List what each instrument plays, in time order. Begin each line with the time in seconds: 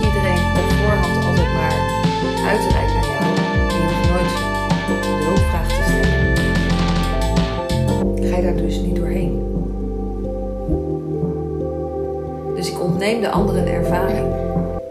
Already playing: violin section A5
0.03 upright bass F1, harmonica D5, kick, closed hi-hat, tambourine
0.36 closed hi-hat, tambourine
0.53 reed electric piano F3 C4, snare, tambourine, triangle
0.57 reed electric piano G4 A4
0.70 upright bass C2, snare, closed hi-hat, tambourine
0.88 kick
1.03 upright bass F1, closed hi-hat, tambourine
1.22 closed hi-hat, tambourine
1.37 harmonica C5, kick, closed hi-hat, tambourine
1.70 closed hi-hat, tambourine
1.88 upright bass A1, tambourine, triangle
2.03 harmonica A4, snare, open hi-hat, tambourine
2.21 reed electric piano F3 C4 G4 C5, snare
2.37 harmonica A#4, closed hi-hat, tambourine
2.55 tambourine
2.70 upright bass G1, kick, closed hi-hat, tambourine
2.88 closed hi-hat
3.03 harmonica D5, closed hi-hat, tambourine
3.19 reed electric piano G3 D4, snare, tambourine
3.23 reed electric piano F4 A#4
3.36 harmonica G4 A#4 D5, snare, closed hi-hat, tambourine
3.55 kick
3.70 upright bass G1, harmonica C5, closed hi-hat, tambourine
3.88 snare, tambourine
4.04 kick, closed hi-hat, tambourine
4.23 snare
4.37 harmonica D5, closed hi-hat, tambourine
4.54 tambourine
4.69 harmonica G4 A#4 D5, snare, closed hi-hat, tambourine
4.88 reed electric piano G3 D4 F4 A#4, triangle
5.03 harmonica C5, closed hi-hat, tambourine
5.22 tambourine, triangle
5.37 upright bass F1, kick, closed hi-hat, tambourine
5.70 harmonica D5, closed hi-hat, tambourine
5.86 reed electric piano F3 C4, snare, tambourine, triangle
5.91 reed electric piano G4 A4
6.03 upright bass C2, snare, closed hi-hat, tambourine
6.22 kick
6.36 upright bass F1, snare, closed hi-hat, tambourine
6.55 snare, closed hi-hat, tambourine
6.70 harmonica G4, snare, closed hi-hat, tambourine
6.79 snare, closed hi-hat
6.88 snare, closed hi-hat
6.96 snare, closed hi-hat
7.03 tambourine
7.21 upright bass A1, closed hi-hat, tambourine, triangle
7.36 upright bass A1, snare, closed hi-hat, tambourine
7.69 upright bass F1, closed hi-hat, tambourine
7.88 reed electric piano G3 D4 F4 A#4, tambourine, triangle
8.01 upright bass G1, reed electric piano G3 D4, violin section G4, closed hi-hat
8.05 reed electric piano F4 A#4
8.22 closed hi-hat
8.36 closed hi-hat
8.55 snare
8.69 closed hi-hat
9.03 closed hi-hat
9.22 snare
9.36 closed hi-hat
9.55 snare
9.70 closed hi-hat
10.03 closed hi-hat
10.36 closed hi-hat
10.67 upright bass D#2, reed electric piano D#3 D#4, closed hi-hat
10.72 reed electric piano F4 G4
11.03 closed hi-hat
11.22 snare
11.36 closed hi-hat
11.70 closed hi-hat
11.88 closed hi-hat
12.03 closed hi-hat
12.36 closed hi-hat
12.70 open hi-hat
12.89 snare
13.03 closed hi-hat
13.34 upright bass F1, reed electric piano F3 F4, closed hi-hat
13.38 reed electric piano G4 A4
13.55 closed hi-hat
13.70 closed hi-hat
13.89 snare
14.03 closed hi-hat
14.37 closed hi-hat
14.56 snare
14.70 closed hi-hat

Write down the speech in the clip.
iedereen op voorhand altijd maar uitreikt naar jou en je hoeft nooit de hulpvraag te stellen, ga je daar dus niet doorheen. Dus ik ontneem de ander een ervaring.